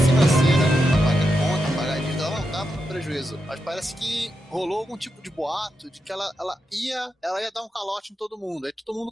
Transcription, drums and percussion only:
0.20 snare, open hi-hat
0.56 open hi-hat
0.93 kick, open hi-hat
1.29 open hi-hat
1.66 snare, open hi-hat
2.02 open hi-hat
2.38 kick, open hi-hat
2.74 kick, open hi-hat
3.10 snare, open hi-hat
3.47 open hi-hat
3.82 kick, open hi-hat
4.19 open hi-hat
4.55 snare, open hi-hat
4.92 open hi-hat
5.27 kick, open hi-hat
5.63 kick, open hi-hat
6.01 snare
6.17 high tom
6.35 mid tom
6.53 floor tom

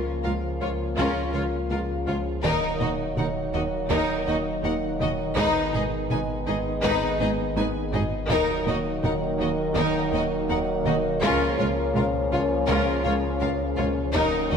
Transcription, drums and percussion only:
0.98 taiko
2.44 taiko
2.81 taiko low-mid
3.17 taiko low-mid
3.91 taiko
5.00 taiko low-mid
5.37 taiko
5.74 taiko low-mid
6.11 taiko low-mid
6.84 taiko
7.21 taiko high
7.57 taiko high
7.94 taiko low
8.31 taiko
8.67 taiko low-mid
9.04 taiko low-mid
9.76 taiko
10.86 taiko low-mid
11.23 taiko
11.60 taiko low-mid
11.96 taiko low-mid
12.69 taiko
13.79 taiko low-mid
14.15 taiko
14.52 taiko low-mid

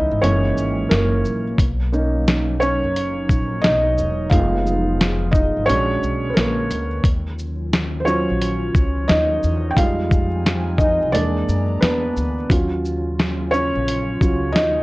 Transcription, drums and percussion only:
0.24 closed hi-hat
0.57 shaker
0.91 snare, closed hi-hat
1.25 shaker
1.58 kick, closed hi-hat
1.93 shaker
2.28 snare, closed hi-hat
2.62 shaker
2.96 closed hi-hat
3.29 kick, shaker
3.64 snare, closed hi-hat
3.98 shaker
4.31 kick, closed hi-hat
4.66 shaker
5.01 snare, closed hi-hat
5.33 kick, shaker
5.70 closed hi-hat
6.03 shaker
6.37 snare, closed hi-hat
6.71 closed hi-hat, shaker
7.04 kick, closed hi-hat
7.39 shaker
7.73 snare, closed hi-hat
8.07 shaker
8.42 closed hi-hat
8.75 kick, shaker
9.09 snare, closed hi-hat
9.43 shaker
9.77 kick, closed hi-hat
10.11 kick, shaker
10.46 snare, closed hi-hat
10.78 kick, shaker
11.15 closed hi-hat
11.49 shaker
11.83 snare, closed hi-hat
12.17 shaker
12.50 kick, closed hi-hat
12.85 shaker
13.20 snare, closed hi-hat
13.53 shaker
13.88 closed hi-hat
14.21 kick, shaker
14.56 snare, closed hi-hat

